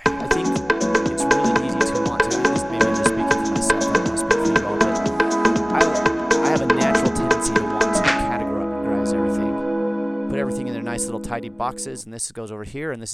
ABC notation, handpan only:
X:1
M:4/4
L:1/16
Q:"Swing 16ths" 1/4=120
K:C#m
V:1 name="Handpan"
C z F C z E c z E C z C E z c B | C z F C z E c z E C z C E z c B | E z ^A E z G e z G E z E G z e d | E z ^A E z G e z G E z E G z e d |
C2 z12 z2 | z16 |]